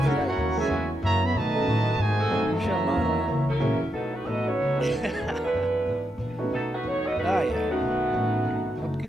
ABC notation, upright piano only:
X:1
M:4/4
L:1/8
Q:"Swing" 1/4=186
K:B
V:1 name="Upright piano"
[F,A,CEG] z2 [F,A,CEG] z4 | z [F,B,CD=A] z4 [F,=A,^B,DA] z | z [F,A,CEG] z4 [F,A,CEG] z | z3 [=A,B,CDF] z [A,B,CDF] z2 |
z6 z [=A,B,CDF] | z6 z [=A,B,CDF] | z2 [=A,B,CDF]3 z3 |]